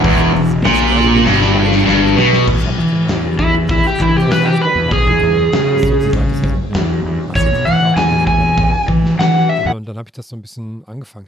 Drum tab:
CC |----------------|x---------------|----------------|----------------|
HH |o---o-----------|----o---o---o---|o---o---o---o---|o---o---o---o---|
SD |----o---oo-oo-oo|----o-------o---|----o-------o---|----o------oo---|
BD |o---------------|o-----o-o-o-----|o-----o-o-o-----|o-----o-o-o-----|